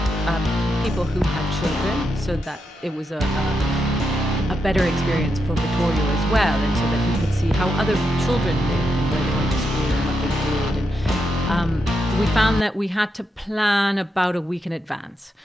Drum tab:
CC |x---x---x---x---|x---x---x---x---|x---x-----------|x---x---x---x---|
SD |--------o-------|--------o----o--|--------o-------|--------o----o--|
T1 |----------------|----------------|----------oo----|----------------|
T2 |----------------|----------------|------------o---|----------------|
FT |----------------|----------------|--------------oo|----------------|
BD |o-o---o---------|o-o-----o---o-o-|o-o---o---------|o-o-----o---o-o-|